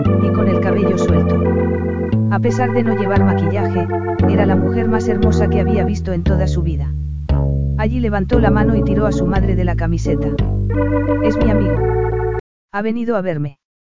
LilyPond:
<<
  \new Staff \with { instrumentName = "Tonewheel organ" } { \time 12/8 \key b \minor \tempo 4. = 58 d''4 <cis'' d''>4 <g' b'>4 r8 <g' ais' b'>8 <g' b'>8 <g' b'>8 <f' a'>8 <f' a'>8 | <fis' a'>8 <ais fis'>2 r2. r8 | r2. r8 <d' ais' b'>8 <d' b'>8 <d' b'>8 <fis' a'>8 <fis' a'>8 | }
  \new Staff \with { instrumentName = "Tonewheel organ" } { \time 12/8 \key b \minor <f a b>2~ <f a b>8 <f a b>8 r2. | <e ais cis'>8 r1 r4. | <d a cis'>4. r4 <d a cis'>8 r2. | }
  \new Staff \with { instrumentName = "Fretless electric bass" } { \clef bass \time 12/8 \key b \minor g,4. f,4. a,4. g,4. | fis,4. e,4. d,4. cis,4. | b,,4. a,,4. g,,4. a,,4. | }
>>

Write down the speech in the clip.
y con el cabello suelto. A pesar de no llevar maquillaje, era la mujer más hermosa que había visto en toda su vida. Allí levantó la mano y tiró a su madre de la camiseta. Es mi amigo. Ha venido a verme.